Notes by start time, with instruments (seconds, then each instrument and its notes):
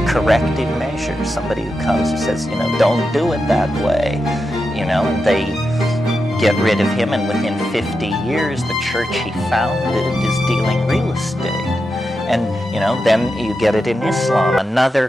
Already playing: harp D#3 G#3 D4 G#4, cello section F3, violin section F4 F5
0.02 harp A#3
0.07 harp D#4
0.11 double bass section D#2, cello section D#3, violin section D#4, harp G4
0.16 violin section G5
0.41 viola section G3 A#3
0.67 viola section G3 A#3
0.92 double bass section A#1, violin section G5
1.19 viola section G3 A#3, violin section G#5
1.44 viola section G3 A#3, violin section A#5
1.70 cello section D#2, harp D#3, violin section G5
1.96 viola section A#3 G4, harp A#3, violin section A#4 D#5
2.20 viola section A#3 G4, violin section A#4 D#5 A#5, harp A#4
2.47 cello section A#2, harp D#4, violin section C6
2.72 viola section A#3 G4, harp A#3, violin section A#4 D#5
2.97 viola section A#3 G4, harp D#4, violin section A#4 D#5 A#5
3.23 cello section D2, harp D3, violin section G#5
3.49 harp G#3, viola section A#3 F4, violin section A#4 F5
3.74 viola section A#3 F4, harp F4, violin section A#4 F5 G5
4.01 cello section D2, harp A#4, violin section F5
4.25 viola section A#3 F4, harp A#3, violin section A#4 F5 G#5
4.51 harp G#3, viola section A#3 F4, violin section A#4 F5 A#5
4.78 cello section D#2, harp D#3, violin section G5
5.02 viola section A#3 G4, harp A#3, violin section A#4 D#5
5.28 viola section A#3 G4, violin section A#4 D#5 A#5, harp A#4
5.54 cello section A#2, harp D#4, violin section D#6
5.80 viola section A#3 G4, harp A#3, violin section A#4 D#5 C6
6.05 viola section A#3 G4, harp D#4, violin section A#4 D#5 D6
6.32 cello section G2, harp G2, violin section C6
6.56 harp G3, viola section A#3 G4, violin section A#4 D#5
6.82 viola section A#3 G4, harp D#4, violin section A#4 D#5 A#5
7.08 cello section G2, harp G4, violin section G5
7.33 viola section A#3 G4, harp A#3, violin section A#4 D#5
7.59 harp G3, viola section A#3 G4, violin section A#4 D#5 C6
7.85 cello section E2, harp E2, violin section G5
8.10 harp B2, violin section A5
8.35 viola section G3 G4, harp E4, violin section B4 E5 B5
8.61 cello section B2, harp G4, violin section C6
8.87 harp B3
9.11 harp B2, viola section G3 G4, violin section B4 E5 B5
9.37 cello section F2, harp F2, violin section A5
9.62 harp C3
9.87 viola section C4 F4, harp E4, violin section A4 E5 C6
10.14 cello section C2, harp C5, violin section D6
10.40 harp A3
10.64 harp C3, viola section C4 F4, violin section A4 E5 C6
10.90 cello section E2, harp E2, violin section D6
11.15 harp G3, violin section C6
11.40 viola section C4 G4, violin section G4 E5 B5, harp G4 C5
11.67 cello section F2, harp F2, violin section A5
11.92 harp A3, violin section G5
12.17 viola section C4 F4, harp F4 C5, violin section A4 C5 A5
12.44 harp G2, cello section G2, violin section B5
12.71 harp D3
12.95 viola section G3 D4, harp D4, violin section G4 B4
13.22 cello section D2, harp G4
13.49 harp G3
13.74 harp D3, viola section G3 D4, violin section G4 B4
14.00 harp C3, bassoon C3, clarinet E4, oboe C5, flute section G5
14.27 harp C4, clarinet G4
14.52 harp G4, clarinet B4